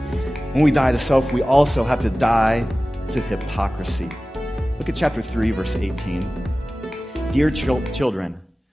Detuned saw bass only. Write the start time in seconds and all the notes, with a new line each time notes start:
Already playing: C#2
0.12 F#1
1.53 G#1
2.00 C#2
2.23 F#1
3.41 G#1
4.35 E1
4.49 G#1
4.58 A1
5.28 B1
5.75 A1
6.22 E1
7.16 B1
7.39 E1
7.63 A1